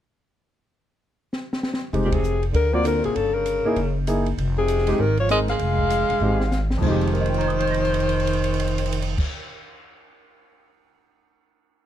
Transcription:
1.33 snare
1.53 snare
1.63 snare
1.74 snare
1.93 F1 G#3 C4 D#4 G4, kick, ride
2.04 A#2 G4
2.11 C3 G#4, kick, ride
2.24 hi-hat pedal
2.43 ride
2.53 D2 D3 A#4, kick, ride
2.72 F3 A#3 C4 F4 F#4 D5
2.84 D3 A#4, hi-hat pedal, ride
3.02 G#1 C3 G#4, ride
3.15 G1 C#3 A4, kick, ride
3.33 C#3 A#4
3.46 hi-hat pedal, ride
3.65 A#3 D#4 E4 G#4, muted upright bass stroke
3.76 F#1, kick, ride
4.07 A#3 D#4 E4 G#4, hi-hat pedal, ride
4.26 ride
4.38 F1, kick, ride
4.58 C3 G#4
4.68 hi-hat pedal, ride
4.78 snare
4.87 G#3 C4 D#4 G4, snare, ride
4.98 G#1 D#3 A#4, kick
5.17 F3 C#5, ride
5.29 G#3 C4 D#4 A#4 D#5, hi-hat pedal, ride
5.48 G#3 F5, snare, ride
5.59 F1, kick, ride
5.79 kick
5.90 hi-hat pedal, ride
6.09 E1, ride
6.20 G#1 G#3 C4 D#4 G4
6.41 snare
6.52 snare, hi-hat pedal
6.71 snare
6.77 F2 F3
6.82 F1 D#3 G#3 C5, kick, crash
6.86 D#4 G4
7.01 crash
7.07 ride
7.13 A#4, crash
7.21 D#5
7.26 G5, ride
7.34 A#5, crash
7.41 ride
7.48 D#6, crash
7.59 G6, ride
7.67 A#6, crash
7.74 ride
7.85 crash
7.94 ride
8.00 crash
8.09 ride
8.20 crash
8.27 ride
8.33 crash
8.44 ride
8.54 crash
8.60 ride
8.67 crash
8.78 ride
8.86 crash
8.92 ride
9.02 crash
9.18 kick, crash

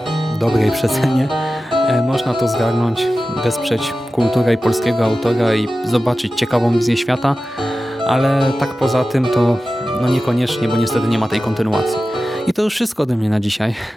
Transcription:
0.06 D#3 G#4 D#5
0.47 C#3 F#4
0.68 E4
0.89 C3 D#4
1.10 C#4
1.30 D#3 D#4
1.71 C#3 E4 E5
2.13 B2 F#4
2.33 E4
2.54 B2 G#4 G#5
2.96 F#4
3.17 E4
3.37 D3 D4
3.58 C#4
3.78 C#3 D4
4.20 B2 E4
4.62 A2 F#4
4.83 E4
5.04 C#3 F4 F5
5.25 F#4
5.46 G#4
5.67 F#4
5.89 F4
6.31 G#4
6.52 F#4
6.73 F4
7.16 C#4
7.37 D4
7.58 A2 C#4 F#5
7.99 E5
8.20 D5
8.40 C#3 A4 C#5
8.61 B4
8.82 A2 G#4 C#5
9.24 B2 F#4 D5
9.65 E5
9.86 D5
10.07 C#3 F4 C#5
10.48 D3 B4
10.69 A4
10.89 C#3 G#4
11.11 C#5
11.31 G#2 B4
11.73 A2 F#4 A4
11.94 E4
12.14 B2 D4
12.34 C#4

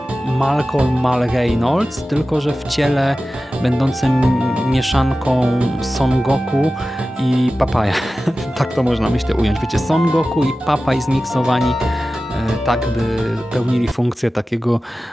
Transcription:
Already playing: A5
0.08 E2 E3 A3 C#4 G4 A4 C#5 G5, pandeiro
0.27 A3 C#4 G4 A4 C#5 G5, pandeiro
0.43 muted cavaquinho stroke, pandeiro
0.59 E2 A4 C#5 G5, pandeiro
0.78 E2 E3 A3 C#4 G4 A4 C#5 G5, pandeiro
0.96 A4 C#5 G5, pandeiro
1.12 pandeiro
1.28 E2 A4 C#5 G5, pandeiro
1.47 F2 F3 C4 D#4 A4 C5 F5, pandeiro
1.66 A4 C5 F5, pandeiro
1.80 D#4 A4 C5 F5, pandeiro
1.96 F2 C4 D#4 A4, muted cavaquinho stroke, pandeiro
2.16 C2 C3, pandeiro
2.34 A4 C5 F5, pandeiro
2.49 C4 D#4 A4 C5 F5, pandeiro
2.65 A4 C5 F5, pandeiro
2.84 F2 F3 A#3 D4 A4 A#4 D5 F5 A5, pandeiro
3.02 D5 E5 F5 A5, pandeiro
3.18 A#3 D4 A4, muted cavaquinho stroke, pandeiro
3.34 F2 D5 E5 F5 A5, pandeiro
3.52 F2 F3 A#4 D5 F5 A5, pandeiro
3.71 A#3 D4 A4 D5 F5 A5, pandeiro
3.87 G5, pandeiro
4.03 D2 F3 A#3 D4 D5 F5 A5, pandeiro
4.22 G2 G4 A#4 D5 F5 A#5, pandeiro
4.40 A#4 D5 F5, pandeiro
4.56 F3 A#3 D4 G4 A#4 D5 F5, pandeiro
4.72 G2 G5, muted cavaquinho stroke, pandeiro
4.91 D2 D3, pandeiro
5.10 F3 A#3 D4 A#4 D5 F5, pandeiro
5.25 G4 A#4 D5 F5 A5, pandeiro
5.42 G3 A#3 E4 A#4 D5 F5 G5, pandeiro
5.61 C2 C3 E4 A#4 C5 E5, pandeiro
5.78 G3 A#3 E4 A#4 C5 E5, pandeiro
5.94 muted cavaquinho stroke, pandeiro
6.10 G2 A#4 C5 E5, pandeiro
6.29 G2 G3 A#3 E4 A#4 C5 E5, pandeiro
6.47 A#4 C5 E5, pandeiro
6.63 pandeiro
6.79 G2 A#4 C5 E5, pandeiro
6.97 C3 G3 A#3 E4 A#4 C5 E5, pandeiro
7.16 A#4 C5 E5, pandeiro
7.31 E4 A#4 C5 E5, pandeiro
7.48 C2 G3 A#3 E4, muted cavaquinho stroke, pandeiro
7.68 E2 G2, pandeiro
7.85 A#4 C5 E5, pandeiro
8.00 G3 A#3 E4 A#4 C5 E5, pandeiro
8.17 A#4 C5 E5, pandeiro
8.35 F2 F3 C4 E4 A4 C5 F5, pandeiro
8.53 C4 E4 A4 C5 E5 F5, pandeiro
8.69 muted cavaquinho stroke, pandeiro
8.86 C2 A4 C5 E5 F5, pandeiro
9.04 C2 C3 C4 E4 A4 C5 F5, pandeiro
9.23 A4 C5 F5, pandeiro
9.39 G5, pandeiro
9.55 F2 A4 C5 F5 A5, pandeiro
9.73 F#2 F#3 C4 D4 A4 C5 F#5, pandeiro
9.91 A4 C5 F#5 C6, pandeiro
10.07 D4 A4 C5 F#5, pandeiro
10.23 F#2 C4 D4 A4 A#5, muted cavaquinho stroke, pandeiro
10.42 D2 F#3 C6, pandeiro
10.60 A4 C5 F#5, pandeiro
10.76 C4 D4 A4 C5 F#5 A#5, pandeiro
10.92 A4 C5 F#5, pandeiro
11.11 G2 F3 A#3 D4 G4 A#4 D5 F5, pandeiro
11.29 F3 A#3 D4 A#4 D5 F5, pandeiro
11.44 D5, muted cavaquinho stroke, pandeiro
11.61 D2 A#4 D5 E5 F5, pandeiro
11.80 D2 D3 F3 A#3 D4 G4 A#4 D5 F5, pandeiro
11.98 A#4 D5 F5, pandeiro
12.14 E5, pandeiro
12.30 D2 A#4 D5 F5, pandeiro
12.48 C2 C3 G3 A#3 E4 A#4 D5, pandeiro
12.52 C5 E5
12.67 A#4 C5 E5, pandeiro
12.82 E4 A#4 C5, pandeiro
12.86 E5
12.99 C2 G3 A#3 E4 A4, muted cavaquinho stroke, pandeiro
13.18 A1 G2 A#4, pandeiro
13.36 A#4 C5 E5, pandeiro
13.51 G3 A#3 E4 A#4 C5 E5, pandeiro
13.68 A#4 C5 E5, pandeiro
13.86 D2 D3 G3 C4 D4 G4 F5, pandeiro

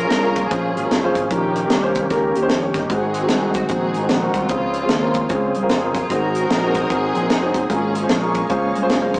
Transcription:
Already playing: A#2 F3 A#3 C#4 F4 G#4 A#4
0.03 C#4 F4 G#4 C#5
0.10 C2, snare, closed hi-hat
0.23 C#4 F4 G#4 C#5
0.36 kick, closed hi-hat
0.50 A#1 C#4 F4 G#4 C5, kick, closed hi-hat
0.76 G#1, closed hi-hat
0.83 C#4 F4 G#4 A#4
0.91 F#1, snare, closed hi-hat
1.03 C#4 F4 G#4 C5
1.15 G#1, kick, closed hi-hat
1.30 A#1 A#2 D#3 C#4 D#4 G4 A#4, kick, closed hi-hat
1.55 closed hi-hat
1.63 C#4 D#4 G4 A#4
1.70 C2, snare, closed hi-hat
1.83 C#4 D#4 G4 C5
1.95 kick, closed hi-hat
2.10 C#2 C#4 D#4 G4 A#4, kick, snare, closed hi-hat
2.35 D#2 G4, closed hi-hat
2.42 C#4 D#4 G4 C5
2.49 F1 D#4, snare, closed hi-hat
2.62 C#4 D#4 G4 C#5
2.74 G1 D#4, kick, snare, closed hi-hat
2.89 G#1 G#2 G#3 C4 D#4 F#4 G#4, kick, closed hi-hat
3.14 closed hi-hat
3.22 C4 D#4 F#4 G#4
3.28 C2, snare, closed hi-hat
3.41 C4 D#4 F#4 G#4
3.54 F#4, kick, closed hi-hat
3.68 A#1 C4 D#4 F#4 G#4, kick, closed hi-hat
3.94 G#1, closed hi-hat
4.02 C4 D#4 F#4 G#4
4.09 A#1, snare, closed hi-hat
4.22 C4 D#4 F#4 A#4
4.34 C2 G#3 C4 F4, kick, closed hi-hat
4.49 C#2 C#3 F3 C4 C#4 F4 G#4, kick, closed hi-hat
4.74 closed hi-hat
4.82 C4 C#4 F4 G#4
4.89 D#2, snare, closed hi-hat
5.02 C4 C#4 F4 A#4
5.14 kick, closed hi-hat
5.29 C#2 C4 C#4 F4 G#4, kick, closed hi-hat
5.54 C2, closed hi-hat
5.62 C4 C#4 F4 A#4
5.69 F1, snare, closed hi-hat
5.83 C4 C#4 F4 A#4
5.95 F#1 F4, kick, closed hi-hat
6.10 G#1 G#2 F#3 C4 D#4 F#4 G#4 A#4 F#5 G#5 C6 D#6, kick, closed hi-hat
6.35 closed hi-hat
6.42 C4 D#4 F#4 A#4
6.50 A#1, snare, closed hi-hat
6.63 C4 D#4 F#4 G#4
6.74 kick, closed hi-hat
6.90 G#1 C4 D#4 F#4 G#4 A#4, kick, closed hi-hat
7.15 A#1, closed hi-hat
7.22 C4 D#4 F#4 A#4
7.30 F1, snare, closed hi-hat
7.42 C4 D#4 F#4 G#4
7.54 F#1, kick, closed hi-hat
7.68 G#1 G#2 G#3 A#3 C#4 F4 G#4 A#4 F5 G#5 A#5 C#6, kick, closed hi-hat
7.73 G#4
7.95 closed hi-hat
8.02 C#4 F4 G#4 C5
8.09 A#1, snare, closed hi-hat
8.22 C#4 F4 G#4 A#4
8.34 kick, closed hi-hat
8.49 C#2 C#4 F4 G#4 C5, kick, closed hi-hat
8.75 C2, closed hi-hat
8.81 C#4 F4 G#4 C5
8.89 F#1, snare, closed hi-hat
9.01 C#4 F4 G#4 C5
9.14 F1 F4, kick, closed hi-hat

